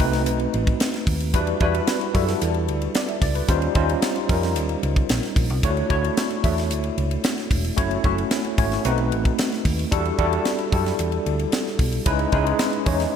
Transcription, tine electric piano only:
0.00 1.36 A3 medium
0.00 1.36 C4 medium
0.00 1.36 D#4 medium
0.00 1.34 F#4 medium
0.00 1.35 B4 loud
1.34 1.59 G3 medium
1.34 1.59 D4 medium
1.34 1.59 E4 medium
1.34 1.59 F#4 medium
1.34 1.59 B4 loud
1.61 2.10 G3 medium
1.61 2.11 D4 medium
1.61 2.11 E4 medium
1.61 2.11 F#4 medium
1.61 2.11 B4 loud
2.14 3.14 G3 medium
2.14 3.14 D4 medium
2.14 3.14 E4 medium
2.14 3.14 F#4 medium
2.14 3.14 A4 medium
2.95 3.08 D5 medium
3.09 3.21 E5 medium
3.22 3.35 D5 medium
3.35 3.61 B4 medium
3.49 3.73 G3 loud
3.49 3.73 C#4 medium
3.49 3.74 D#4 medium
3.49 3.74 F4 medium
3.49 3.74 C5 loud
3.75 4.25 G3 medium
3.75 4.25 C#4 medium
3.75 4.25 D#4 medium
3.75 4.25 F4 medium
3.75 4.25 C5 medium
4.29 5.28 G3 medium
4.29 5.29 C#4 medium
4.29 5.29 D#4 medium
4.29 5.29 F4 medium
4.29 5.29 A#4 medium
5.63 5.88 A3 medium
5.63 5.88 D4 medium
5.63 5.88 E4 medium
5.63 5.89 F#4 medium
5.63 5.89 C#5 loud
5.90 6.39 A3 medium
5.90 6.40 D4 medium
5.90 6.40 E4 medium
5.90 6.40 F#4 medium
5.90 6.40 C#5 loud
6.43 7.43 A3 medium
6.43 7.43 D4 medium
6.43 7.43 E4 medium
6.43 7.43 F#4 medium
6.43 7.43 E5 medium
7.76 8.02 A3 medium
7.76 8.02 C#4 medium
7.76 8.02 E4 medium
7.76 8.02 F#4 medium
7.76 8.02 C#5 loud
8.04 8.54 A3 medium
8.04 8.54 C#4 medium
8.04 8.54 E4 medium
8.04 8.54 F#4 medium
8.04 8.54 E5 loud
8.58 8.83 A3 medium
8.58 8.85 C#4 medium
8.58 8.85 E4 medium
8.58 8.84 F#4 medium
8.58 8.85 C#5 medium
8.84 9.84 A3 medium
8.84 9.84 C4 medium
8.84 9.84 D#4 medium
8.84 9.84 F#4 medium
8.84 9.84 B4 loud
9.91 10.16 G3 medium
9.91 10.17 D4 medium
9.91 10.17 E4 medium
9.91 10.17 F#4 medium
9.91 10.17 A4 loud
10.18 10.68 G3 medium
10.18 10.68 D4 medium
10.18 10.68 E4 medium
10.18 10.69 F#4 medium
10.18 10.69 A4 medium
10.72 11.71 G3 medium
10.72 11.72 D4 medium
10.72 11.72 E4 medium
10.72 11.72 F#4 medium
10.72 11.72 A4 medium
12.06 12.31 G#3 loud
12.06 12.31 C#4 medium
12.06 12.31 D#4 medium
12.06 12.31 E4 medium
12.06 12.31 B4 loud
12.32 12.82 G#3 medium
12.32 12.82 C#4 medium
12.32 12.82 D#4 medium
12.32 12.83 E4 medium
12.32 12.83 B4 medium
12.86 13.13 G#3 medium
12.86 13.13 C#4 medium
12.86 13.13 D#4 medium
12.86 13.13 E4 medium
12.86 13.14 C#5 medium

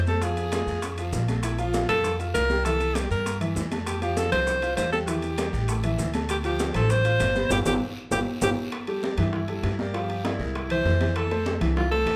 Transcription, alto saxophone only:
0.08 0.24 A4 medium
0.23 1.13 G#4 medium
1.44 1.58 E4 medium
1.59 1.87 F4 medium
1.89 2.17 A4 loud
2.34 2.66 A#4 loud
2.64 2.96 A4 loud
2.95 3.10 G4 medium
3.11 3.39 A#4 medium
3.87 4.01 G4 medium
4.03 4.19 G4 medium
4.17 4.31 A4 medium
4.32 4.74 C5 loud
4.77 4.91 C5 medium
4.92 4.99 A4 medium
5.07 5.94 G4 medium
6.31 6.37 G4 medium
6.46 6.73 G4 medium
6.76 6.93 A4 loud
6.91 7.51 C5 loud
7.52 7.59 G4 loud
7.67 7.74 G4 medium
8.12 8.19 G4 loud
8.43 8.50 G4 loud
8.89 9.36 G4 medium
9.34 9.81 E4 medium
9.80 10.27 G4 medium
10.26 10.71 E4 medium
10.71 11.18 C5 loud
11.17 11.62 A4 medium
11.77 11.91 F4 medium
11.91 12.15 A4 loud

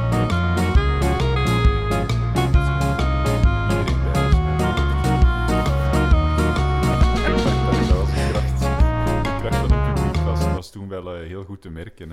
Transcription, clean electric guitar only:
0.12 0.22 F#3 medium
0.12 0.23 A#3 medium
0.12 0.23 D#4 medium
0.12 0.23 F#4 loud
0.29 muted clean electric guitar stroke soft
0.56 0.67 F#3 medium
0.56 0.67 A#3 medium
0.56 0.67 D#4 medium
0.56 0.68 F#4 loud
1.00 1.12 F3 medium
1.00 1.12 G#3 medium
1.00 1.12 C#4 medium
1.00 1.12 F4 loud
1.19 muted clean electric guitar stroke soft
1.44 1.56 F3 medium
1.44 1.56 G#3 medium
1.44 1.56 C#4 medium
1.44 1.57 F4 medium
1.90 2.01 F3 medium
1.90 2.01 G#3 medium
1.90 2.02 C#4 medium
1.90 2.02 F4 medium
2.35 2.46 F3 medium
2.35 2.46 G#3 medium
2.35 2.46 C#4 loud
2.35 2.46 F4 loud
2.80 2.91 F3 medium
2.80 2.91 G#3 medium
2.80 2.91 C#4 medium
2.80 2.91 F4 medium
2.98 muted clean electric guitar stroke soft
3.25 3.35 F3 medium
3.25 3.36 G#3 loud
3.25 3.36 C#4 loud
3.25 3.36 F4 medium
3.69 3.80 F3 loud
3.69 3.80 G#3 loud
3.69 3.80 C#4 loud
3.69 3.81 F4 loud
3.87 muted clean electric guitar stroke soft
4.14 4.25 F3 medium
4.14 4.25 G#3 medium
4.14 4.25 C#4 loud
4.14 4.25 F4 loud
4.59 4.70 F#3 medium
4.59 4.70 A#3 medium
4.59 4.70 D#4 medium
4.59 4.70 F#4 loud
4.76 muted clean electric guitar stroke soft
5.04 5.14 F#3 medium
5.04 5.15 A#3 medium
5.04 5.15 D#4 medium
5.04 5.15 F#4 medium
5.48 5.59 F#3 medium
5.48 5.59 A#3 loud
5.48 5.60 D#4 loud
5.48 5.60 F#4 loud
5.92 6.03 F#3 loud
5.92 6.04 A#3 loud
5.92 6.04 D#4 loud
5.92 6.04 F#4 medium
6.37 6.48 F#3 medium
6.37 6.49 A#3 medium
6.37 6.49 D#4 medium
6.37 6.49 F#4 medium
6.56 muted clean electric guitar stroke soft
6.82 6.93 F#3 medium
6.82 6.93 A#3 medium
6.82 6.94 D#4 medium
6.82 6.94 F#4 medium
7.27 7.38 F#3 loud
7.27 7.38 A#3 loud
7.27 7.38 D#4 loud
7.27 7.39 F#4 loud
7.46 muted clean electric guitar stroke soft
7.72 7.83 F#3 medium
7.72 7.83 A#3 loud
7.72 7.83 D#4 loud
7.72 7.83 F#4 loud
8.16 8.27 F3 medium
8.16 8.27 G#3 medium
8.16 8.28 C#4 medium
8.16 8.28 F4 medium
8.34 muted clean electric guitar stroke soft
8.61 8.72 F3 medium
8.61 8.72 G#3 medium
8.61 8.72 C#4 medium
8.61 8.72 F4 medium
9.05 9.17 F3 medium
9.05 9.17 G#3 loud
9.05 9.17 C#4 loud
9.05 9.17 F4 loud
9.50 9.62 F3 medium
9.50 9.62 G#3 medium
9.50 9.62 C#4 medium
9.50 9.62 F4 loud
9.95 10.06 F3 medium
9.95 10.07 G#3 medium
9.95 10.07 C#4 medium
9.95 10.07 F4 medium
10.40 10.51 F3 medium
10.40 10.51 G#3 medium
10.40 10.52 C#4 medium
10.40 10.52 F4 medium

